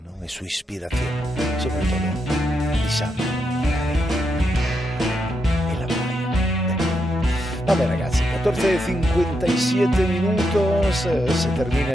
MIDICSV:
0, 0, Header, 1, 4, 480
1, 0, Start_track
1, 0, Tempo, 449775
1, 990, Time_signature, 4, 2, 24, 8
1, 12710, End_track
2, 0, Start_track
2, 0, Title_t, "Overdriven electric guitar"
2, 0, Program_c, 0, 29
2, 984, Note_on_c, 0, 47, 91
2, 1290, Note_off_c, 0, 47, 0
2, 1303, Note_on_c, 0, 47, 58
2, 1435, Note_off_c, 0, 47, 0
2, 1463, Note_on_c, 0, 50, 82
2, 1930, Note_off_c, 0, 50, 0
2, 1935, Note_on_c, 0, 54, 86
2, 2262, Note_off_c, 0, 54, 0
2, 2266, Note_on_c, 0, 47, 57
2, 2398, Note_off_c, 0, 47, 0
2, 2422, Note_on_c, 0, 50, 83
2, 2907, Note_off_c, 0, 50, 0
2, 2915, Note_on_c, 0, 57, 96
2, 3233, Note_off_c, 0, 57, 0
2, 3402, Note_on_c, 0, 59, 90
2, 3878, Note_off_c, 0, 59, 0
2, 3878, Note_on_c, 0, 50, 88
2, 4196, Note_off_c, 0, 50, 0
2, 4206, Note_on_c, 0, 52, 81
2, 4358, Note_off_c, 0, 52, 0
2, 4370, Note_on_c, 0, 50, 92
2, 4683, Note_off_c, 0, 50, 0
2, 4689, Note_on_c, 0, 54, 85
2, 4839, Note_off_c, 0, 54, 0
2, 4853, Note_on_c, 0, 47, 95
2, 5324, Note_off_c, 0, 47, 0
2, 5340, Note_on_c, 0, 45, 95
2, 5648, Note_off_c, 0, 45, 0
2, 5657, Note_on_c, 0, 47, 67
2, 5777, Note_off_c, 0, 47, 0
2, 5813, Note_on_c, 0, 52, 90
2, 6124, Note_off_c, 0, 52, 0
2, 6129, Note_on_c, 0, 47, 63
2, 6253, Note_off_c, 0, 47, 0
2, 6291, Note_on_c, 0, 59, 90
2, 6755, Note_on_c, 0, 54, 101
2, 6762, Note_off_c, 0, 59, 0
2, 7234, Note_off_c, 0, 54, 0
2, 7240, Note_on_c, 0, 52, 89
2, 7716, Note_off_c, 0, 52, 0
2, 7721, Note_on_c, 0, 47, 91
2, 8024, Note_off_c, 0, 47, 0
2, 8037, Note_on_c, 0, 47, 67
2, 8166, Note_off_c, 0, 47, 0
2, 8193, Note_on_c, 0, 52, 97
2, 8512, Note_off_c, 0, 52, 0
2, 8526, Note_on_c, 0, 47, 65
2, 8649, Note_off_c, 0, 47, 0
2, 8675, Note_on_c, 0, 47, 102
2, 9144, Note_off_c, 0, 47, 0
2, 9148, Note_on_c, 0, 45, 101
2, 9468, Note_off_c, 0, 45, 0
2, 9481, Note_on_c, 0, 47, 69
2, 9606, Note_off_c, 0, 47, 0
2, 9641, Note_on_c, 0, 52, 98
2, 9951, Note_off_c, 0, 52, 0
2, 9956, Note_on_c, 0, 47, 64
2, 10082, Note_off_c, 0, 47, 0
2, 10106, Note_on_c, 0, 59, 96
2, 10585, Note_off_c, 0, 59, 0
2, 10599, Note_on_c, 0, 54, 106
2, 11071, Note_off_c, 0, 54, 0
2, 11079, Note_on_c, 0, 52, 92
2, 11550, Note_off_c, 0, 52, 0
2, 11557, Note_on_c, 0, 47, 95
2, 11861, Note_off_c, 0, 47, 0
2, 11873, Note_on_c, 0, 47, 61
2, 11998, Note_off_c, 0, 47, 0
2, 12031, Note_on_c, 0, 52, 92
2, 12341, Note_off_c, 0, 52, 0
2, 12345, Note_on_c, 0, 47, 63
2, 12473, Note_off_c, 0, 47, 0
2, 12504, Note_on_c, 0, 47, 105
2, 12710, Note_off_c, 0, 47, 0
2, 12710, End_track
3, 0, Start_track
3, 0, Title_t, "Fingered electric bass"
3, 0, Program_c, 1, 33
3, 986, Note_on_c, 1, 35, 71
3, 1292, Note_off_c, 1, 35, 0
3, 1313, Note_on_c, 1, 35, 66
3, 1460, Note_off_c, 1, 35, 0
3, 1476, Note_on_c, 1, 38, 75
3, 1923, Note_off_c, 1, 38, 0
3, 1959, Note_on_c, 1, 42, 80
3, 2261, Note_off_c, 1, 42, 0
3, 2278, Note_on_c, 1, 35, 66
3, 2424, Note_off_c, 1, 35, 0
3, 2432, Note_on_c, 1, 38, 82
3, 2883, Note_off_c, 1, 38, 0
3, 2929, Note_on_c, 1, 45, 77
3, 3228, Note_off_c, 1, 45, 0
3, 3381, Note_on_c, 1, 47, 83
3, 3838, Note_off_c, 1, 47, 0
3, 3882, Note_on_c, 1, 38, 85
3, 4185, Note_off_c, 1, 38, 0
3, 4207, Note_on_c, 1, 40, 85
3, 4352, Note_off_c, 1, 40, 0
3, 4360, Note_on_c, 1, 38, 82
3, 4664, Note_off_c, 1, 38, 0
3, 4689, Note_on_c, 1, 42, 82
3, 4833, Note_off_c, 1, 42, 0
3, 4853, Note_on_c, 1, 35, 82
3, 5296, Note_off_c, 1, 35, 0
3, 5331, Note_on_c, 1, 33, 86
3, 5630, Note_off_c, 1, 33, 0
3, 5658, Note_on_c, 1, 35, 69
3, 5798, Note_off_c, 1, 35, 0
3, 5808, Note_on_c, 1, 40, 84
3, 6109, Note_off_c, 1, 40, 0
3, 6139, Note_on_c, 1, 35, 74
3, 6278, Note_off_c, 1, 35, 0
3, 6303, Note_on_c, 1, 47, 87
3, 6740, Note_off_c, 1, 47, 0
3, 6771, Note_on_c, 1, 42, 84
3, 7213, Note_off_c, 1, 42, 0
3, 7255, Note_on_c, 1, 40, 89
3, 7695, Note_off_c, 1, 40, 0
3, 7722, Note_on_c, 1, 35, 88
3, 8024, Note_off_c, 1, 35, 0
3, 8062, Note_on_c, 1, 35, 78
3, 8199, Note_off_c, 1, 35, 0
3, 8213, Note_on_c, 1, 40, 88
3, 8509, Note_off_c, 1, 40, 0
3, 8536, Note_on_c, 1, 35, 73
3, 8675, Note_off_c, 1, 35, 0
3, 8683, Note_on_c, 1, 35, 83
3, 9127, Note_off_c, 1, 35, 0
3, 9166, Note_on_c, 1, 33, 84
3, 9464, Note_off_c, 1, 33, 0
3, 9486, Note_on_c, 1, 35, 70
3, 9628, Note_off_c, 1, 35, 0
3, 9633, Note_on_c, 1, 40, 93
3, 9937, Note_off_c, 1, 40, 0
3, 9965, Note_on_c, 1, 35, 79
3, 10107, Note_off_c, 1, 35, 0
3, 10124, Note_on_c, 1, 47, 92
3, 10566, Note_off_c, 1, 47, 0
3, 10595, Note_on_c, 1, 42, 82
3, 11040, Note_off_c, 1, 42, 0
3, 11078, Note_on_c, 1, 40, 84
3, 11521, Note_off_c, 1, 40, 0
3, 11554, Note_on_c, 1, 35, 92
3, 11854, Note_off_c, 1, 35, 0
3, 11886, Note_on_c, 1, 35, 73
3, 12019, Note_off_c, 1, 35, 0
3, 12025, Note_on_c, 1, 40, 87
3, 12329, Note_off_c, 1, 40, 0
3, 12355, Note_on_c, 1, 35, 70
3, 12498, Note_off_c, 1, 35, 0
3, 12511, Note_on_c, 1, 35, 78
3, 12710, Note_off_c, 1, 35, 0
3, 12710, End_track
4, 0, Start_track
4, 0, Title_t, "Drums"
4, 990, Note_on_c, 9, 36, 82
4, 999, Note_on_c, 9, 46, 57
4, 1097, Note_off_c, 9, 36, 0
4, 1106, Note_off_c, 9, 46, 0
4, 1327, Note_on_c, 9, 46, 45
4, 1433, Note_off_c, 9, 46, 0
4, 1477, Note_on_c, 9, 46, 58
4, 1481, Note_on_c, 9, 38, 96
4, 1583, Note_off_c, 9, 46, 0
4, 1588, Note_off_c, 9, 38, 0
4, 1804, Note_on_c, 9, 46, 43
4, 1911, Note_off_c, 9, 46, 0
4, 1959, Note_on_c, 9, 36, 83
4, 1967, Note_on_c, 9, 46, 62
4, 2066, Note_off_c, 9, 36, 0
4, 2073, Note_off_c, 9, 46, 0
4, 2301, Note_on_c, 9, 46, 47
4, 2407, Note_off_c, 9, 46, 0
4, 2450, Note_on_c, 9, 46, 62
4, 2454, Note_on_c, 9, 38, 94
4, 2556, Note_off_c, 9, 46, 0
4, 2561, Note_off_c, 9, 38, 0
4, 2772, Note_on_c, 9, 46, 45
4, 2879, Note_off_c, 9, 46, 0
4, 2925, Note_on_c, 9, 36, 91
4, 2929, Note_on_c, 9, 46, 57
4, 3031, Note_off_c, 9, 36, 0
4, 3036, Note_off_c, 9, 46, 0
4, 3255, Note_on_c, 9, 46, 46
4, 3361, Note_off_c, 9, 46, 0
4, 3402, Note_on_c, 9, 46, 56
4, 3407, Note_on_c, 9, 38, 90
4, 3509, Note_off_c, 9, 46, 0
4, 3513, Note_off_c, 9, 38, 0
4, 3739, Note_on_c, 9, 46, 43
4, 3846, Note_off_c, 9, 46, 0
4, 3888, Note_on_c, 9, 36, 94
4, 3891, Note_on_c, 9, 46, 60
4, 3994, Note_off_c, 9, 36, 0
4, 3998, Note_off_c, 9, 46, 0
4, 4211, Note_on_c, 9, 46, 44
4, 4214, Note_on_c, 9, 36, 94
4, 4318, Note_off_c, 9, 46, 0
4, 4320, Note_off_c, 9, 36, 0
4, 4367, Note_on_c, 9, 46, 60
4, 4371, Note_on_c, 9, 38, 98
4, 4473, Note_off_c, 9, 46, 0
4, 4478, Note_off_c, 9, 38, 0
4, 4692, Note_on_c, 9, 46, 44
4, 4694, Note_on_c, 9, 36, 94
4, 4799, Note_off_c, 9, 46, 0
4, 4801, Note_off_c, 9, 36, 0
4, 4854, Note_on_c, 9, 36, 95
4, 4862, Note_on_c, 9, 49, 84
4, 4960, Note_off_c, 9, 36, 0
4, 4968, Note_off_c, 9, 49, 0
4, 5331, Note_on_c, 9, 46, 50
4, 5335, Note_on_c, 9, 38, 107
4, 5437, Note_off_c, 9, 46, 0
4, 5442, Note_off_c, 9, 38, 0
4, 5810, Note_on_c, 9, 36, 102
4, 5813, Note_on_c, 9, 46, 49
4, 5917, Note_off_c, 9, 36, 0
4, 5920, Note_off_c, 9, 46, 0
4, 6291, Note_on_c, 9, 46, 49
4, 6295, Note_on_c, 9, 38, 103
4, 6398, Note_off_c, 9, 46, 0
4, 6402, Note_off_c, 9, 38, 0
4, 6770, Note_on_c, 9, 36, 93
4, 6779, Note_on_c, 9, 46, 48
4, 6876, Note_off_c, 9, 36, 0
4, 6886, Note_off_c, 9, 46, 0
4, 7248, Note_on_c, 9, 46, 47
4, 7252, Note_on_c, 9, 38, 103
4, 7355, Note_off_c, 9, 46, 0
4, 7359, Note_off_c, 9, 38, 0
4, 7722, Note_on_c, 9, 36, 96
4, 7725, Note_on_c, 9, 46, 46
4, 7829, Note_off_c, 9, 36, 0
4, 7832, Note_off_c, 9, 46, 0
4, 8196, Note_on_c, 9, 46, 45
4, 8200, Note_on_c, 9, 38, 103
4, 8303, Note_off_c, 9, 46, 0
4, 8307, Note_off_c, 9, 38, 0
4, 8683, Note_on_c, 9, 36, 101
4, 8684, Note_on_c, 9, 46, 48
4, 8789, Note_off_c, 9, 36, 0
4, 8791, Note_off_c, 9, 46, 0
4, 9161, Note_on_c, 9, 46, 49
4, 9165, Note_on_c, 9, 38, 101
4, 9267, Note_off_c, 9, 46, 0
4, 9272, Note_off_c, 9, 38, 0
4, 9634, Note_on_c, 9, 46, 53
4, 9638, Note_on_c, 9, 36, 98
4, 9741, Note_off_c, 9, 46, 0
4, 9744, Note_off_c, 9, 36, 0
4, 10114, Note_on_c, 9, 46, 51
4, 10118, Note_on_c, 9, 38, 101
4, 10221, Note_off_c, 9, 46, 0
4, 10225, Note_off_c, 9, 38, 0
4, 10592, Note_on_c, 9, 46, 51
4, 10597, Note_on_c, 9, 36, 98
4, 10698, Note_off_c, 9, 46, 0
4, 10704, Note_off_c, 9, 36, 0
4, 11076, Note_on_c, 9, 46, 49
4, 11080, Note_on_c, 9, 38, 102
4, 11183, Note_off_c, 9, 46, 0
4, 11187, Note_off_c, 9, 38, 0
4, 11253, Note_on_c, 9, 38, 29
4, 11359, Note_off_c, 9, 38, 0
4, 11555, Note_on_c, 9, 46, 45
4, 11557, Note_on_c, 9, 36, 95
4, 11662, Note_off_c, 9, 46, 0
4, 11663, Note_off_c, 9, 36, 0
4, 12040, Note_on_c, 9, 46, 46
4, 12044, Note_on_c, 9, 38, 97
4, 12146, Note_off_c, 9, 46, 0
4, 12151, Note_off_c, 9, 38, 0
4, 12515, Note_on_c, 9, 36, 95
4, 12526, Note_on_c, 9, 46, 44
4, 12622, Note_off_c, 9, 36, 0
4, 12632, Note_off_c, 9, 46, 0
4, 12710, End_track
0, 0, End_of_file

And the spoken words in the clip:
¿no? y su inspiración, sobre todo pisando ¿no? la arena eh, e la playa del mar. Vabbè ragazzi, 14.57 minutos, eh, se termina